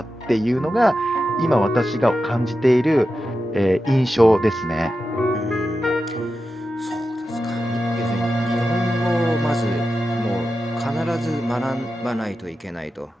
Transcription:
Already playing: cello section A#2, harp A#2 C#4 F4 A#4
0.24 viola section C#4, violin section F5 A#5
0.55 cello section F2, clarinet F4
1.16 viola section C#4, violin section F5 A#5
1.28 harp A#2
1.32 harp D#4
1.37 harp F#4
1.41 harp A#4
1.46 cello section A#2, clarinet F#4
1.76 clarinet G#4
2.06 viola section D#4, clarinet A#4, violin section F#5 A#5
2.29 clarinet F4
2.35 cello section A#2, clarinet D#4
2.95 viola section D#4, violin section F#5 A#5
3.08 harp A#2
3.13 harp D4
3.18 harp G#4
3.22 harp A#4
3.27 cello section A#2
3.87 viola section D4, violin section G#5 A#5
4.20 cello section F2, clarinet F4
4.82 viola section D4, violin section G#5 A#5
4.99 harp A#2
5.03 harp D#4
5.08 harp F#4
5.12 harp A#4
5.17 cello section A#2, clarinet F#4
5.50 clarinet G#4
5.83 viola section D#4, clarinet A#4, violin section F#5 A#5
6.19 cello section A#2, clarinet D#4
6.91 viola section D#4, violin section F#5 A#5
7.27 cello section A#2, harp A#2, viola section F3, clarinet A#3, violin section C#5 F5
7.35 harp A#3
7.42 harp C#4
7.49 harp F4
7.56 harp A#4
7.63 harp F5

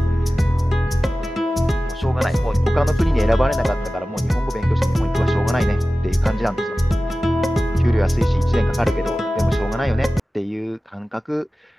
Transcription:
Already playing: upright bass E1, kora E4 G#4
0.26 shaker
0.38 upright bass E1, kora B4, kick, shaker
0.59 shaker
0.71 kora G#4
0.91 upright bass E1, shaker
1.03 kora E4, kick, cross-stick, shaker
1.23 kora E4, shaker
1.36 kora E4
1.56 upright bass E1, shaker
1.69 kora G#4, kick, shaker
1.90 shaker
2.02 upright bass E1
2.21 cross-stick, shaker
2.34 kora B4, kick, shaker
2.54 upright bass E1, shaker
2.66 kora G#4
2.87 shaker
2.99 upright bass E1, kora E4, kick, shaker
3.18 kora E4, shaker
3.32 kora E4
3.52 upright bass E1, shaker
3.65 kora G#4, kick, cross-stick, shaker
3.85 shaker
4.17 upright bass E1, shaker
4.30 kora B4, kick, shaker
4.50 shaker
4.62 upright bass E1, kora B4
4.82 cross-stick, shaker
4.95 kora E4, kick, shaker
5.15 upright bass E1, kora G#4, shaker
5.28 kora G#4
5.48 shaker
5.60 upright bass E1, kora G#4, kick, shaker
5.81 shaker
6.12 upright bass E1, shaker
6.25 kora B4, kick, cross-stick, shaker
6.46 shaker
6.58 kora G#4
6.77 upright bass E1, shaker
6.91 kora E4, kick, shaker
7.10 kora E4, shaker
7.23 upright bass E1, kora E4
7.43 cross-stick, shaker
7.56 kora G#4, kick, shaker
7.75 upright bass E1, shaker
8.09 shaker
8.21 upright bass E1, kora B4, kick, shaker
8.42 shaker
8.54 kora G#4
8.73 upright bass E1, shaker
8.86 kora E4, kick, cross-stick, shaker
9.06 kora E4, shaker
9.19 kora E4
9.39 upright bass E1, shaker
9.52 kora G#4, kick, shaker
9.72 shaker
9.84 upright bass E1
10.04 cross-stick, shaker

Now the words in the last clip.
うーん。もうしょうがない。もう他の国に選ばれなかったから、うんもう日本語勉強して日本行くはしょうがないねっていう感じなんですよ 給料安いし、1年かかるけど、でもしょうがないよねっていう感覚